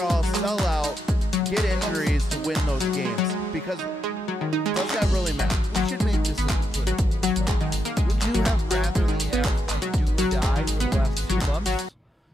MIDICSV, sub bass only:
0, 0, Header, 1, 2, 480
1, 0, Start_track
1, 0, Key_signature, 5, "minor"
1, 0, Tempo, 491803
1, 1058, Time_signature, 4, 2, 24, 8
1, 11603, End_track
2, 0, Start_track
2, 0, Title_t, "Sub bass"
2, 0, Program_c, 0, 38
2, 4898, Note_on_c, 0, 32, 97
2, 5212, Note_off_c, 0, 32, 0
2, 5264, Note_on_c, 0, 32, 98
2, 5571, Note_off_c, 0, 32, 0
2, 5618, Note_on_c, 0, 32, 95
2, 5712, Note_off_c, 0, 32, 0
2, 5984, Note_on_c, 0, 32, 91
2, 6159, Note_off_c, 0, 32, 0
2, 6224, Note_on_c, 0, 32, 88
2, 6531, Note_off_c, 0, 32, 0
2, 6578, Note_on_c, 0, 32, 105
2, 6760, Note_off_c, 0, 32, 0
2, 6818, Note_on_c, 0, 32, 99
2, 7132, Note_off_c, 0, 32, 0
2, 7184, Note_on_c, 0, 32, 96
2, 7491, Note_off_c, 0, 32, 0
2, 7538, Note_on_c, 0, 32, 94
2, 7632, Note_off_c, 0, 32, 0
2, 7904, Note_on_c, 0, 32, 94
2, 8079, Note_off_c, 0, 32, 0
2, 8144, Note_on_c, 0, 32, 89
2, 8451, Note_off_c, 0, 32, 0
2, 8498, Note_on_c, 0, 32, 105
2, 8679, Note_off_c, 0, 32, 0
2, 8738, Note_on_c, 0, 32, 100
2, 9052, Note_off_c, 0, 32, 0
2, 9104, Note_on_c, 0, 32, 102
2, 9411, Note_off_c, 0, 32, 0
2, 9458, Note_on_c, 0, 32, 92
2, 9552, Note_off_c, 0, 32, 0
2, 9824, Note_on_c, 0, 32, 87
2, 9999, Note_off_c, 0, 32, 0
2, 10064, Note_on_c, 0, 32, 86
2, 10371, Note_off_c, 0, 32, 0
2, 10418, Note_on_c, 0, 32, 98
2, 10599, Note_off_c, 0, 32, 0
2, 10658, Note_on_c, 0, 32, 103
2, 10972, Note_off_c, 0, 32, 0
2, 11024, Note_on_c, 0, 32, 93
2, 11331, Note_off_c, 0, 32, 0
2, 11378, Note_on_c, 0, 32, 96
2, 11472, Note_off_c, 0, 32, 0
2, 11603, End_track
0, 0, End_of_file